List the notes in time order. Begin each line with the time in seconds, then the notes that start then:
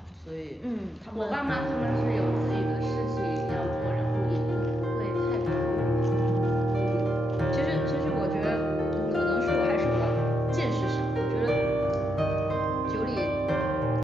1.47 D#2
1.81 A#2
2.16 A#3
2.50 G4
2.83 C5
3.17 G4
3.49 D#2
3.82 A#2
4.14 A#3
4.48 F4
4.83 C5
5.15 F4
5.46 D#2
5.78 A#2
6.12 G3
6.43 F4
6.74 D5
7.06 F4
7.39 D#2
7.75 D#3
8.08 G3
8.43 F4 D#5
8.79 A4
9.14 F4 F5
9.47 D#2 D5
9.83 A#2
10.15 D#3
10.48 C4 C5
10.82 G4
11.15 C4 A#4
11.48 C2 D5
11.82 G2
12.17 D#3 D#5
12.50 C4 C5
12.84 G4
13.16 C4 D5
13.48 D#2 C5
13.82 A#2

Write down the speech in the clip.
所以嗯他们我爸妈他们是有自己的事情要做，然后也就不会太管我们。嗯，其实其实我觉得，嗯，可能是我还是我见识少，我觉得九里